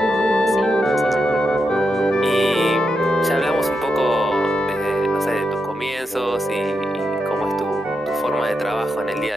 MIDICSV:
0, 0, Header, 1, 6, 480
1, 0, Start_track
1, 0, Key_signature, 1, "major"
1, 0, Tempo, 425230
1, 950, Time_signature, 4, 2, 24, 8
1, 3354, Tempo, 449438
1, 6714, Tempo, 433213
1, 10246, End_track
2, 0, Start_track
2, 0, Title_t, "Flute"
2, 0, Program_c, 0, 73
2, 0, Note_on_c, 0, 81, 53
2, 101, Note_on_c, 0, 84, 58
2, 118, Note_off_c, 0, 81, 0
2, 217, Note_on_c, 0, 81, 54
2, 234, Note_off_c, 0, 84, 0
2, 339, Note_on_c, 0, 84, 59
2, 356, Note_off_c, 0, 81, 0
2, 448, Note_off_c, 0, 84, 0
2, 455, Note_on_c, 0, 81, 72
2, 589, Note_on_c, 0, 84, 59
2, 606, Note_off_c, 0, 81, 0
2, 698, Note_on_c, 0, 81, 61
2, 715, Note_off_c, 0, 84, 0
2, 817, Note_on_c, 0, 84, 63
2, 834, Note_off_c, 0, 81, 0
2, 913, Note_off_c, 0, 84, 0
2, 920, Note_on_c, 0, 86, 59
2, 1050, Note_on_c, 0, 84, 55
2, 1067, Note_off_c, 0, 86, 0
2, 1166, Note_on_c, 0, 86, 54
2, 1183, Note_off_c, 0, 84, 0
2, 1274, Note_on_c, 0, 84, 49
2, 1291, Note_off_c, 0, 86, 0
2, 1389, Note_off_c, 0, 84, 0
2, 1396, Note_on_c, 0, 86, 60
2, 1494, Note_on_c, 0, 84, 53
2, 1511, Note_off_c, 0, 86, 0
2, 1632, Note_on_c, 0, 86, 57
2, 1649, Note_off_c, 0, 84, 0
2, 1738, Note_on_c, 0, 84, 58
2, 1755, Note_off_c, 0, 86, 0
2, 1851, Note_off_c, 0, 84, 0
2, 1858, Note_on_c, 0, 86, 54
2, 1983, Note_on_c, 0, 83, 52
2, 2000, Note_off_c, 0, 86, 0
2, 2115, Note_on_c, 0, 86, 59
2, 2132, Note_off_c, 0, 83, 0
2, 2242, Note_on_c, 0, 83, 57
2, 2259, Note_off_c, 0, 86, 0
2, 2354, Note_off_c, 0, 83, 0
2, 2361, Note_on_c, 0, 86, 62
2, 2491, Note_on_c, 0, 83, 58
2, 2508, Note_off_c, 0, 86, 0
2, 2605, Note_on_c, 0, 86, 53
2, 2622, Note_off_c, 0, 83, 0
2, 2735, Note_on_c, 0, 83, 58
2, 2752, Note_off_c, 0, 86, 0
2, 2857, Note_off_c, 0, 83, 0
2, 2863, Note_on_c, 0, 84, 60
2, 3316, Note_off_c, 0, 84, 0
2, 3358, Note_on_c, 0, 84, 59
2, 3834, Note_on_c, 0, 83, 51
2, 3850, Note_off_c, 0, 84, 0
2, 4281, Note_off_c, 0, 83, 0
2, 4288, Note_on_c, 0, 84, 58
2, 4769, Note_on_c, 0, 83, 53
2, 4785, Note_off_c, 0, 84, 0
2, 5259, Note_off_c, 0, 83, 0
2, 5269, Note_on_c, 0, 83, 53
2, 6455, Note_off_c, 0, 83, 0
2, 6962, Note_on_c, 0, 83, 41
2, 7418, Note_off_c, 0, 83, 0
2, 7424, Note_on_c, 0, 83, 36
2, 7899, Note_off_c, 0, 83, 0
2, 7919, Note_on_c, 0, 83, 37
2, 8377, Note_off_c, 0, 83, 0
2, 8384, Note_on_c, 0, 83, 33
2, 8623, Note_off_c, 0, 83, 0
2, 8637, Note_on_c, 0, 84, 38
2, 8857, Note_off_c, 0, 84, 0
2, 8864, Note_on_c, 0, 84, 44
2, 9340, Note_off_c, 0, 84, 0
2, 9354, Note_on_c, 0, 84, 34
2, 9824, Note_off_c, 0, 84, 0
2, 9834, Note_on_c, 0, 84, 39
2, 10246, Note_off_c, 0, 84, 0
2, 10246, End_track
3, 0, Start_track
3, 0, Title_t, "Clarinet"
3, 0, Program_c, 1, 71
3, 0, Note_on_c, 1, 69, 64
3, 102, Note_on_c, 1, 67, 65
3, 119, Note_off_c, 1, 69, 0
3, 246, Note_on_c, 1, 69, 59
3, 263, Note_off_c, 1, 67, 0
3, 364, Note_on_c, 1, 67, 57
3, 381, Note_off_c, 1, 69, 0
3, 475, Note_off_c, 1, 67, 0
3, 482, Note_on_c, 1, 69, 57
3, 587, Note_on_c, 1, 67, 65
3, 604, Note_off_c, 1, 69, 0
3, 701, Note_on_c, 1, 69, 56
3, 717, Note_off_c, 1, 67, 0
3, 820, Note_on_c, 1, 67, 62
3, 837, Note_off_c, 1, 69, 0
3, 939, Note_off_c, 1, 67, 0
3, 946, Note_on_c, 1, 69, 69
3, 1068, Note_on_c, 1, 66, 56
3, 1085, Note_off_c, 1, 69, 0
3, 1194, Note_on_c, 1, 69, 65
3, 1211, Note_off_c, 1, 66, 0
3, 1317, Note_on_c, 1, 66, 64
3, 1334, Note_off_c, 1, 69, 0
3, 1426, Note_off_c, 1, 66, 0
3, 1433, Note_on_c, 1, 69, 63
3, 1557, Note_on_c, 1, 66, 59
3, 1574, Note_off_c, 1, 69, 0
3, 1667, Note_on_c, 1, 69, 54
3, 1684, Note_off_c, 1, 66, 0
3, 1780, Note_on_c, 1, 66, 52
3, 1797, Note_off_c, 1, 69, 0
3, 1894, Note_off_c, 1, 66, 0
3, 1901, Note_on_c, 1, 67, 64
3, 2040, Note_on_c, 1, 71, 49
3, 2057, Note_off_c, 1, 67, 0
3, 2141, Note_on_c, 1, 67, 58
3, 2158, Note_off_c, 1, 71, 0
3, 2267, Note_on_c, 1, 71, 57
3, 2284, Note_off_c, 1, 67, 0
3, 2388, Note_off_c, 1, 71, 0
3, 2398, Note_on_c, 1, 67, 61
3, 2527, Note_on_c, 1, 71, 54
3, 2544, Note_off_c, 1, 67, 0
3, 2638, Note_on_c, 1, 67, 58
3, 2655, Note_off_c, 1, 71, 0
3, 2777, Note_on_c, 1, 71, 51
3, 2794, Note_off_c, 1, 67, 0
3, 2871, Note_off_c, 1, 71, 0
3, 2877, Note_on_c, 1, 67, 64
3, 3324, Note_off_c, 1, 67, 0
3, 3358, Note_on_c, 1, 67, 64
3, 3692, Note_off_c, 1, 67, 0
3, 3828, Note_on_c, 1, 67, 55
3, 4297, Note_on_c, 1, 66, 52
3, 4313, Note_off_c, 1, 67, 0
3, 4778, Note_off_c, 1, 66, 0
3, 4784, Note_on_c, 1, 67, 50
3, 5257, Note_off_c, 1, 67, 0
3, 5267, Note_on_c, 1, 67, 67
3, 6454, Note_off_c, 1, 67, 0
3, 6717, Note_on_c, 1, 71, 54
3, 7078, Note_on_c, 1, 72, 58
3, 7095, Note_off_c, 1, 71, 0
3, 7206, Note_on_c, 1, 74, 65
3, 7223, Note_off_c, 1, 72, 0
3, 7661, Note_off_c, 1, 74, 0
3, 7667, Note_on_c, 1, 76, 64
3, 7920, Note_on_c, 1, 74, 60
3, 7936, Note_off_c, 1, 76, 0
3, 8146, Note_on_c, 1, 81, 67
3, 8162, Note_off_c, 1, 74, 0
3, 8392, Note_on_c, 1, 79, 52
3, 8408, Note_off_c, 1, 81, 0
3, 8614, Note_off_c, 1, 79, 0
3, 8621, Note_on_c, 1, 78, 61
3, 8732, Note_off_c, 1, 78, 0
3, 8868, Note_on_c, 1, 76, 59
3, 8977, Note_off_c, 1, 76, 0
3, 9117, Note_on_c, 1, 74, 61
3, 9468, Note_off_c, 1, 74, 0
3, 9486, Note_on_c, 1, 71, 52
3, 9597, Note_on_c, 1, 69, 51
3, 9613, Note_off_c, 1, 71, 0
3, 10246, Note_off_c, 1, 69, 0
3, 10246, End_track
4, 0, Start_track
4, 0, Title_t, "Oboe"
4, 0, Program_c, 2, 68
4, 0, Note_on_c, 2, 81, 106
4, 696, Note_off_c, 2, 81, 0
4, 703, Note_on_c, 2, 79, 84
4, 924, Note_off_c, 2, 79, 0
4, 931, Note_on_c, 2, 78, 102
4, 1642, Note_off_c, 2, 78, 0
4, 1664, Note_on_c, 2, 78, 84
4, 1773, Note_off_c, 2, 78, 0
4, 1913, Note_on_c, 2, 79, 91
4, 2377, Note_off_c, 2, 79, 0
4, 2384, Note_on_c, 2, 74, 96
4, 2865, Note_on_c, 2, 69, 93
4, 2882, Note_off_c, 2, 74, 0
4, 3245, Note_on_c, 2, 71, 70
4, 3262, Note_off_c, 2, 69, 0
4, 3348, Note_on_c, 2, 72, 94
4, 3365, Note_off_c, 2, 71, 0
4, 3834, Note_on_c, 2, 74, 88
4, 3850, Note_off_c, 2, 72, 0
4, 4067, Note_on_c, 2, 69, 76
4, 4083, Note_off_c, 2, 74, 0
4, 4539, Note_off_c, 2, 69, 0
4, 4548, Note_on_c, 2, 69, 61
4, 4779, Note_off_c, 2, 69, 0
4, 4785, Note_on_c, 2, 69, 88
4, 5270, Note_on_c, 2, 67, 65
4, 5286, Note_off_c, 2, 69, 0
4, 6239, Note_off_c, 2, 67, 0
4, 6961, Note_on_c, 2, 67, 41
4, 7428, Note_off_c, 2, 67, 0
4, 7456, Note_on_c, 2, 67, 33
4, 7901, Note_off_c, 2, 67, 0
4, 7908, Note_on_c, 2, 67, 37
4, 8378, Note_off_c, 2, 67, 0
4, 8387, Note_on_c, 2, 67, 33
4, 8625, Note_off_c, 2, 67, 0
4, 8637, Note_on_c, 2, 66, 39
4, 8871, Note_off_c, 2, 66, 0
4, 8877, Note_on_c, 2, 66, 38
4, 9347, Note_off_c, 2, 66, 0
4, 9360, Note_on_c, 2, 66, 37
4, 9827, Note_off_c, 2, 66, 0
4, 9863, Note_on_c, 2, 66, 38
4, 10246, Note_off_c, 2, 66, 0
4, 10246, End_track
5, 0, Start_track
5, 0, Title_t, "French horn"
5, 0, Program_c, 3, 60
5, 0, Note_on_c, 3, 57, 69
5, 102, Note_on_c, 3, 55, 57
5, 119, Note_off_c, 3, 57, 0
5, 233, Note_on_c, 3, 57, 62
5, 250, Note_off_c, 3, 55, 0
5, 360, Note_on_c, 3, 55, 57
5, 377, Note_off_c, 3, 57, 0
5, 478, Note_off_c, 3, 55, 0
5, 486, Note_on_c, 3, 57, 66
5, 609, Note_on_c, 3, 55, 54
5, 626, Note_off_c, 3, 57, 0
5, 715, Note_on_c, 3, 57, 56
5, 732, Note_off_c, 3, 55, 0
5, 838, Note_on_c, 3, 55, 57
5, 855, Note_off_c, 3, 57, 0
5, 939, Note_off_c, 3, 55, 0
5, 945, Note_on_c, 3, 48, 69
5, 1064, Note_on_c, 3, 50, 61
5, 1081, Note_off_c, 3, 48, 0
5, 1189, Note_on_c, 3, 48, 59
5, 1206, Note_off_c, 3, 50, 0
5, 1309, Note_on_c, 3, 50, 56
5, 1325, Note_off_c, 3, 48, 0
5, 1427, Note_off_c, 3, 50, 0
5, 1433, Note_on_c, 3, 48, 65
5, 1549, Note_on_c, 3, 50, 53
5, 1566, Note_off_c, 3, 48, 0
5, 1678, Note_on_c, 3, 48, 50
5, 1694, Note_off_c, 3, 50, 0
5, 1796, Note_on_c, 3, 50, 45
5, 1813, Note_off_c, 3, 48, 0
5, 1911, Note_off_c, 3, 50, 0
5, 1919, Note_on_c, 3, 47, 62
5, 2045, Note_on_c, 3, 50, 51
5, 2062, Note_off_c, 3, 47, 0
5, 2167, Note_on_c, 3, 47, 59
5, 2184, Note_off_c, 3, 50, 0
5, 2278, Note_on_c, 3, 50, 55
5, 2295, Note_off_c, 3, 47, 0
5, 2379, Note_off_c, 3, 50, 0
5, 2385, Note_on_c, 3, 47, 63
5, 2511, Note_on_c, 3, 50, 56
5, 2528, Note_off_c, 3, 47, 0
5, 2638, Note_on_c, 3, 47, 57
5, 2655, Note_off_c, 3, 50, 0
5, 2760, Note_on_c, 3, 50, 53
5, 2777, Note_off_c, 3, 47, 0
5, 2877, Note_off_c, 3, 50, 0
5, 2884, Note_on_c, 3, 52, 70
5, 3327, Note_off_c, 3, 52, 0
5, 3361, Note_on_c, 3, 52, 66
5, 3825, Note_on_c, 3, 50, 68
5, 3841, Note_off_c, 3, 52, 0
5, 4156, Note_off_c, 3, 50, 0
5, 4295, Note_on_c, 3, 50, 57
5, 4768, Note_off_c, 3, 50, 0
5, 4778, Note_on_c, 3, 50, 50
5, 5254, Note_off_c, 3, 50, 0
5, 5262, Note_on_c, 3, 50, 60
5, 6452, Note_off_c, 3, 50, 0
5, 6962, Note_on_c, 3, 50, 38
5, 7428, Note_off_c, 3, 50, 0
5, 7444, Note_on_c, 3, 50, 40
5, 7900, Note_off_c, 3, 50, 0
5, 7906, Note_on_c, 3, 50, 39
5, 8377, Note_off_c, 3, 50, 0
5, 8393, Note_on_c, 3, 50, 39
5, 8628, Note_off_c, 3, 50, 0
5, 8636, Note_on_c, 3, 50, 36
5, 8870, Note_off_c, 3, 50, 0
5, 8883, Note_on_c, 3, 50, 36
5, 9350, Note_off_c, 3, 50, 0
5, 9360, Note_on_c, 3, 50, 40
5, 9828, Note_off_c, 3, 50, 0
5, 9838, Note_on_c, 3, 50, 43
5, 10246, Note_off_c, 3, 50, 0
5, 10246, End_track
6, 0, Start_track
6, 0, Title_t, "Bassoon"
6, 0, Program_c, 4, 70
6, 0, Note_on_c, 4, 36, 69
6, 945, Note_on_c, 4, 38, 75
6, 962, Note_off_c, 4, 36, 0
6, 1913, Note_on_c, 4, 43, 72
6, 1930, Note_off_c, 4, 38, 0
6, 2872, Note_off_c, 4, 43, 0
6, 2879, Note_on_c, 4, 36, 69
6, 3325, Note_off_c, 4, 36, 0
6, 3368, Note_on_c, 4, 40, 57
6, 3830, Note_on_c, 4, 38, 58
6, 3846, Note_off_c, 4, 40, 0
6, 4163, Note_off_c, 4, 38, 0
6, 4303, Note_on_c, 4, 38, 64
6, 4784, Note_on_c, 4, 43, 57
6, 4800, Note_off_c, 4, 38, 0
6, 6480, Note_off_c, 4, 43, 0
6, 6708, Note_on_c, 4, 43, 42
6, 7136, Note_off_c, 4, 43, 0
6, 7188, Note_on_c, 4, 43, 47
6, 7615, Note_off_c, 4, 43, 0
6, 7670, Note_on_c, 4, 43, 42
6, 8094, Note_off_c, 4, 43, 0
6, 8147, Note_on_c, 4, 43, 47
6, 8572, Note_off_c, 4, 43, 0
6, 8632, Note_on_c, 4, 38, 43
6, 9057, Note_off_c, 4, 38, 0
6, 9104, Note_on_c, 4, 38, 43
6, 9532, Note_off_c, 4, 38, 0
6, 9595, Note_on_c, 4, 38, 43
6, 10020, Note_off_c, 4, 38, 0
6, 10073, Note_on_c, 4, 38, 50
6, 10246, Note_off_c, 4, 38, 0
6, 10246, End_track
0, 0, End_of_file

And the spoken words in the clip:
Sí, sí, tal cual. Y ya hablamos un poco desde, no sé, de tus comienzos y, cómo es tu, tu, forma de trabajo en el día